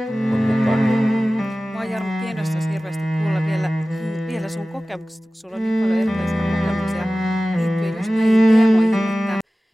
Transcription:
Already playing: B3
0.10 C3 A3
1.39 G3
1.86 F#3
2.35 D#3
2.84 D#3
3.90 E3
5.53 A3
6.07 E2 G3
7.02 F#3
7.55 E3
8.06 A3
8.93 G3

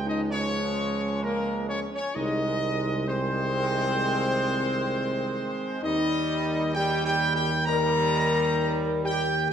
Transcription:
Already playing: C#2 F3 G#3
0.06 D#4 D#5
0.30 F3 G#3 C#4 C#5
1.23 A#3 A#4
1.69 C#4 C#5
1.91 C#4 C#5
2.15 C2 D#3 G#3 D#4 D#5
3.07 D#3 G#3 C4 C5
5.82 D#2 D#3 G3 D#4 D#5
6.75 D#3 G3 G4 G5
7.06 G4 G5
7.35 G4 G5
7.65 D#3 G3 A#4 A#5
9.04 G4 G5

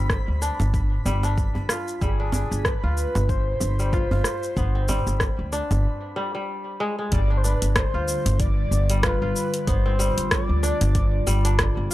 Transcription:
Already playing: G1 G3 C4 F4 B5
0.10 kick, cross-stick, cabasa
0.28 D2
0.42 D4, cabasa
0.60 G1, djembe slap, cabasa
0.74 kick, cabasa
1.06 G1 G3, djembe tone, cabasa
1.23 D4, djembe slap, cabasa
1.38 kick, cabasa
1.55 G1, djembe tone
1.69 F4, cross-stick, cabasa
1.88 cabasa
2.01 G1 G3 G#4, kick, cabasa
2.20 D4
2.32 D4, djembe slap, djembe bass, cabasa
2.52 G1, cabasa
2.65 B4, kick, cross-stick, cabasa
2.84 D2 F4
2.97 cabasa
3.15 G1, djembe slap, djembe tone, cabasa
3.29 C5, kick, cabasa
3.60 G1, djembe tone, cabasa
3.79 G3, cabasa
3.93 F4, kick, cabasa
4.11 G1 F4, djembe bass
4.24 cross-stick, djembe slap, cabasa
4.43 cabasa
4.57 G1 B3, kick, cabasa
4.75 C4
4.88 G3, djembe slap, djembe bass, cabasa
5.07 G1, cabasa
5.20 kick, cross-stick, cabasa
5.39 D2
5.52 D4, cabasa
5.71 G1, djembe slap, djembe tone, cabasa
6.16 G3
6.35 G3
6.80 G#3
6.99 G#3
7.11 G1 D3 G3 D5, kick, closed hi-hat, cabasa
7.30 D4
7.37 C5
7.43 D4 B4, cabasa
7.59 G1 G3, closed hi-hat, cabasa
7.75 C5, kick, cross-stick, closed hi-hat, cabasa
7.94 D2 F4
8.08 cabasa
8.26 G1, closed hi-hat, cabasa
8.39 D5, kick, closed hi-hat, cabasa
8.71 G1, cabasa
8.90 G3, closed hi-hat, cabasa
9.03 F4 B4, kick, cross-stick, closed hi-hat, cabasa
9.22 G1 F4
9.36 F4, cabasa
9.54 closed hi-hat, cabasa
9.67 G1 B3 C5, kick, closed hi-hat, cabasa
9.86 C4
9.99 G3, cabasa
10.17 G1, closed hi-hat, cabasa
10.30 D5, kick, cross-stick, closed hi-hat, cabasa
10.49 D2
10.63 D4, cabasa
10.81 G1, closed hi-hat, cabasa
10.95 kick, closed hi-hat, cabasa
11.27 G1 G3, cabasa
11.45 D4, closed hi-hat, cabasa
11.59 kick, cross-stick, closed hi-hat, cabasa
11.77 G1

